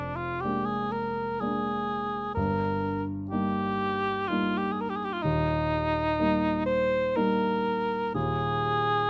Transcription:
0.00 2.34 F1 soft
0.00 2.33 F2 soft
0.00 0.17 D4 medium
0.16 0.42 F4 medium
0.41 1.38 G#3 soft
0.41 1.38 A#3 soft
0.41 1.38 D4 soft
0.41 0.67 G4 medium
0.65 0.93 G#4 medium
0.91 1.41 A#4 medium
1.40 2.33 G#3 soft
1.40 2.33 A#3 soft
1.40 2.33 D4 soft
1.40 2.34 G#4 medium
2.35 5.22 G1 soft
2.35 5.22 G2 soft
2.35 3.03 A#4 medium
3.30 4.26 G3 soft
3.30 4.26 A#3 soft
3.30 4.26 D#4 soft
3.30 4.29 G4 medium
4.28 5.22 G3 soft
4.28 5.22 A#3 soft
4.28 5.23 D#4 soft
4.28 4.59 F4 medium
4.57 4.73 G4 medium
4.72 4.82 G#4 medium
4.80 4.91 A#4 medium
4.89 4.97 G4 medium
4.95 5.06 G#4 medium
5.05 5.14 G4 medium
5.13 5.24 F4 medium
5.22 8.10 D#1 soft
5.22 8.11 D#2 medium
5.22 6.65 D#4 medium
6.19 7.13 G3 soft
6.19 7.13 A#3 soft
6.19 7.13 D#4 soft
6.66 7.18 C5 medium
7.16 8.11 G3 soft
7.16 8.11 A#3 soft
7.16 8.11 D#4 soft
7.16 8.14 A#4 medium
8.14 9.10 D#1 medium
8.14 9.10 D#2 medium
8.14 9.10 G#4 loud

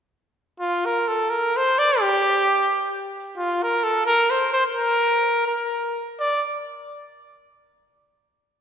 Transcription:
0.60 0.87 F4 medium
0.85 1.09 A#4 medium
1.08 1.32 A4 medium
1.30 1.58 A#4 medium
1.57 1.80 C5 medium
1.79 2.02 D5 medium
2.00 2.95 G4 medium
3.37 3.64 F4 medium
3.63 3.85 A#4 medium
3.84 4.06 A4 medium
4.06 4.32 A#4 loud
4.31 4.52 C5 medium
4.53 4.64 C5 medium
4.74 5.43 A#4 medium
5.47 5.98 A#4 medium
6.20 6.44 D5 medium

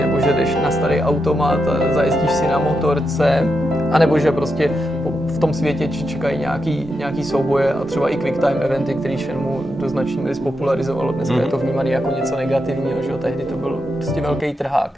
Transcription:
0.00 0.83 E2 medium
0.00 0.68 E3 medium
0.00 0.04 G3 medium
0.00 0.17 C4 medium
0.00 0.90 E4 medium
0.00 0.23 G4 medium
0.00 0.90 C5 medium
0.00 0.24 E5 loud
0.04 0.37 G3 medium
0.23 0.58 C4 medium
0.23 0.53 A4 medium
0.23 0.55 F5 loud
0.45 0.79 G3 medium
0.55 0.85 B4 medium
0.55 0.87 G5 medium
0.68 1.01 E3 medium
0.88 2.71 E2 medium
1.10 1.42 G3 soft
1.30 1.63 E3 medium
1.50 1.84 G3 medium
1.50 1.79 E4 medium
1.50 1.81 C5 medium
1.71 2.04 C4 medium
1.81 2.10 G4 medium
1.81 2.12 E5 medium
1.92 2.25 G3 medium
2.12 2.46 C4 medium
2.12 2.27 A4 medium
2.12 2.28 F5 loud
2.27 2.42 C5 medium
2.27 2.43 A5 loud
2.34 2.67 G3 medium
2.43 2.73 B4 medium
2.43 2.75 G5 medium
2.55 2.75 E3 soft
2.76 4.64 E2 medium
2.98 3.30 C3 soft
3.18 3.51 E3 soft
3.39 3.73 A3 soft
3.39 3.68 E4 medium
3.39 3.70 C5 medium
3.62 3.94 C4 soft
3.71 4.01 G4 medium
3.71 4.02 E5 medium
3.82 4.15 A3 soft
4.02 4.37 C4 soft
4.02 4.64 F4 medium
4.02 4.67 D5 medium
4.24 4.59 A3 soft
4.47 4.81 E3 soft
4.68 6.64 E2 medium
4.68 5.98 E4 soft
4.68 6.01 C5 medium
4.93 5.27 C3 soft
5.14 5.49 E3 soft
5.36 5.71 A3 soft
5.58 5.93 C4 soft
5.80 6.15 A3 soft
6.02 6.37 C4 soft
6.25 6.60 A3 soft
6.46 6.67 E3 soft
6.68 6.88 D3 medium
6.89 7.08 F3 soft
6.89 7.08 A3 soft
6.89 7.08 D4 soft
7.10 7.29 F3 soft
7.10 7.29 A3 soft
7.10 7.30 D4 soft
7.30 7.50 F3 soft
7.30 7.50 A3 soft
7.30 7.50 D4 soft
7.30 7.61 G4 medium
7.53 7.71 F3 soft
7.53 7.71 A3 soft
7.53 7.71 D4 soft
7.59 7.91 A4 medium
7.73 7.91 F3 soft
7.73 7.91 A3 soft
7.73 7.91 D4 soft
7.92 8.11 F3 soft
7.92 8.12 A3 soft
7.92 8.12 D4 soft
7.92 8.23 B4 medium
8.14 8.32 F3 soft
8.14 8.32 A3 soft
8.14 8.33 D4 soft
8.23 8.39 C5 medium
8.35 8.53 F3 soft
8.35 8.53 A3 soft
8.35 8.53 D4 soft
8.35 8.54 E5 medium
8.54 8.75 D3 medium
8.54 9.16 D5 medium
8.77 8.94 F3 soft
8.77 8.95 A3 soft
8.77 8.95 D4 soft
8.95 9.14 F3 soft
8.95 9.15 A3 soft
8.95 9.15 D4 soft
9.15 9.35 F3 soft
9.15 9.35 A3 soft
9.15 9.35 D4 soft
9.15 10.08 A4 medium
9.36 9.55 F3 soft
9.36 9.56 A3 soft
9.36 9.56 D4 soft
9.57 9.76 F3 soft
9.57 9.76 A3 soft
9.57 9.76 D4 soft
9.77 9.96 F3 soft
9.77 9.96 A3 soft
9.77 9.96 D4 soft
9.97 10.16 F3 soft
9.97 10.17 A3 soft
9.97 10.17 D4 soft
10.20 10.38 F3 soft
10.20 10.38 A3 soft
10.20 10.38 D4 soft
10.40 10.60 C3 medium
10.60 10.78 E3 soft
10.60 10.78 C4 soft
10.60 10.78 G4 soft
10.79 10.98 E3 soft
10.79 10.98 C4 soft
10.79 10.98 G4 soft
10.99 11.19 E3 soft
10.99 11.19 C4 soft
10.99 11.19 G4 soft
10.99 11.31 A4 medium
11.21 11.40 E3 soft
11.21 11.40 C4 soft
11.21 11.40 G4 soft
11.31 11.46 B4 soft
11.42 11.60 E3 soft
11.42 11.60 C4 soft
11.42 11.61 G4 soft
11.42 11.61 D5 medium
11.60 11.80 E3 soft
11.60 11.80 C4 soft
11.60 11.80 G4 soft
11.60 11.92 C5 medium
11.82 12.00 E3 soft
11.82 12.01 C4 soft
11.82 12.01 G4 soft
11.90 12.06 D5 medium
12.02 12.21 E3 soft
12.02 12.21 C4 soft
12.02 12.21 G4 soft
12.02 12.22 F5 medium
12.21 12.43 C3 medium
12.21 12.84 E5 medium
12.43 12.62 E3 soft
12.43 12.62 C4 soft
12.43 12.63 G4 soft
12.66 12.84 E3 soft
12.66 12.84 C4 soft
12.66 12.84 G4 soft
12.85 13.04 E3 soft
12.85 13.04 C4 soft
12.85 13.04 G4 soft
12.85 13.77 B4 medium
13.06 13.24 E3 soft
13.06 13.25 C4 soft
13.06 13.25 G4 soft
13.26 13.45 E3 soft
13.26 13.45 C4 soft
13.26 13.45 G4 soft
13.46 13.64 E3 soft
13.46 13.65 C4 soft
13.46 13.65 G4 soft
13.66 13.85 E3 soft
13.66 13.85 C4 soft
13.66 13.85 G4 soft
13.87 14.05 E3 soft
13.87 14.06 C4 soft
13.87 14.06 G4 soft
14.07 14.27 D2 medium
14.07 14.40 D5 medium
14.27 14.40 D3 soft
14.27 14.40 C4 soft
14.27 14.40 F#4 soft

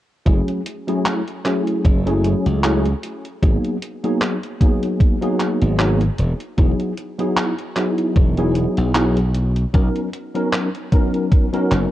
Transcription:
0.26 0.40 F#1 medium
0.26 0.60 F#3 medium
0.26 0.60 A3 medium
0.26 0.60 C#4 medium
0.26 0.60 E4 medium
0.26 0.60 G#4 medium
0.26 kick loud
0.26 closed hi-hat medium
0.48 closed hi-hat soft
0.66 closed hi-hat medium
0.87 1.19 F#3 medium
0.87 1.20 A3 medium
0.87 1.20 C#4 medium
0.87 1.20 E4 medium
0.87 1.20 G#4 medium
0.87 closed hi-hat soft
1.06 clap loud
1.06 closed hi-hat medium
1.27 closed hi-hat soft
1.44 2.01 F#3 medium
1.44 2.01 A3 medium
1.44 2.01 C#4 medium
1.44 2.01 E4 medium
1.44 2.01 G#4 medium
1.44 clap medium
1.44 closed hi-hat medium
1.67 closed hi-hat soft
1.85 2.33 F#1 medium
1.85 kick loud
1.85 closed hi-hat medium
2.06 2.59 F#3 medium
2.06 2.59 A3 medium
2.06 2.59 C#4 medium
2.06 2.59 E4 medium
2.06 2.60 G#4 medium
2.06 closed hi-hat soft
2.24 closed hi-hat medium
2.46 2.93 C#2 medium
2.46 closed hi-hat soft
2.63 2.85 F#3 medium
2.63 2.86 A3 medium
2.63 2.86 C#4 medium
2.63 2.86 E4 medium
2.63 2.86 G#4 medium
2.63 clap loud
2.63 closed hi-hat medium
2.85 closed hi-hat soft
3.03 closed hi-hat medium
3.25 closed hi-hat soft
3.42 3.56 G#1 medium
3.42 3.75 F#3 medium
3.42 3.76 A#3 medium
3.42 3.76 B3 medium
3.42 3.76 D#4 medium
3.42 3.76 G#4 medium
3.42 kick loud
3.42 closed hi-hat medium
3.64 closed hi-hat soft
3.82 closed hi-hat medium
4.03 4.35 F#3 medium
4.03 4.36 A#3 medium
4.03 4.36 B3 medium
4.03 4.36 D#4 medium
4.03 4.36 G#4 medium
4.03 closed hi-hat soft
4.21 clap loud
4.21 closed hi-hat medium
4.43 closed hi-hat soft
4.60 5.17 F#3 medium
4.60 5.17 A#3 medium
4.60 5.17 B3 medium
4.60 5.17 D#4 medium
4.60 5.17 G#4 medium
4.60 kick loud
4.60 closed hi-hat medium
4.83 closed hi-hat soft
5.00 kick loud
5.00 closed hi-hat medium
5.21 5.75 F#3 medium
5.21 5.75 A#3 medium
5.21 5.75 B3 medium
5.21 5.75 D#4 medium
5.21 5.75 G#4 medium
5.21 closed hi-hat soft
5.40 clap medium
5.40 closed hi-hat medium
5.62 6.09 G#1 medium
5.62 closed hi-hat soft
5.78 6.01 F#3 medium
5.78 6.01 A#3 medium
5.78 6.01 B3 medium
5.78 6.02 D#4 medium
5.78 6.02 G#4 medium
5.78 clap loud
5.78 closed hi-hat medium
6.01 closed hi-hat soft
6.18 6.33 E1 medium
6.18 closed hi-hat medium
6.40 closed hi-hat soft
6.57 6.72 E1 medium
6.57 6.91 F#3 medium
6.57 6.91 B3 medium
6.57 6.92 D#4 medium
6.57 6.92 E4 medium
6.57 6.92 G#4 medium
6.57 kick loud
6.57 closed hi-hat medium
6.80 closed hi-hat soft
6.97 closed hi-hat medium
7.18 7.51 F#3 medium
7.18 7.51 B3 medium
7.18 7.51 D#4 medium
7.18 7.51 E4 medium
7.18 7.52 G#4 medium
7.18 closed hi-hat soft
7.37 clap loud
7.37 closed hi-hat medium
7.58 closed hi-hat soft
7.76 8.32 F#3 medium
7.76 8.32 B3 medium
7.76 8.33 D#4 medium
7.76 8.33 E4 medium
7.76 8.33 G#4 medium
7.76 clap medium
7.76 closed hi-hat medium
7.98 closed hi-hat soft
8.16 8.65 E1 medium
8.16 kick loud
8.16 closed hi-hat medium
8.37 8.90 F#3 medium
8.37 8.91 B3 medium
8.37 8.91 D#4 medium
8.37 8.91 E4 medium
8.37 8.91 G#4 medium
8.37 closed hi-hat soft
8.55 closed hi-hat medium
8.77 9.64 B1 medium
8.77 closed hi-hat soft
8.94 9.17 F#3 medium
8.94 9.17 B3 medium
8.94 9.17 D#4 medium
8.94 9.17 E4 medium
8.94 9.18 G#4 medium
8.94 clap loud
8.94 closed hi-hat medium
9.17 closed hi-hat soft
9.34 closed hi-hat medium
9.56 closed hi-hat soft
9.73 9.88 B1 medium
9.73 10.07 F#3 medium
9.73 10.07 B3 medium
9.73 10.07 C#4 medium
9.73 10.07 D#4 medium
9.73 10.08 A#4 medium
9.73 kick loud
9.73 closed hi-hat medium
9.95 closed hi-hat soft
10.13 closed hi-hat medium
10.34 10.67 F#3 medium
10.34 10.67 B3 medium
10.34 10.67 C#4 medium
10.34 10.67 D#4 medium
10.34 10.67 A#4 medium
10.34 closed hi-hat soft
10.53 clap loud
10.53 closed hi-hat medium
10.75 closed hi-hat soft
10.92 11.48 F#3 medium
10.92 11.48 B3 medium
10.92 11.49 C#4 medium
10.92 11.49 D#4 medium
10.92 11.49 A#4 medium
10.92 kick loud
10.92 closed hi-hat medium
11.14 closed hi-hat soft
11.32 kick loud
11.32 closed hi-hat medium
11.53 11.91 F#3 medium
11.53 11.91 B3 medium
11.53 11.91 C#4 medium
11.53 11.91 D#4 medium
11.53 11.91 A#4 medium
11.53 closed hi-hat soft
11.71 11.85 F#1 loud
11.71 clap medium
11.71 closed hi-hat medium

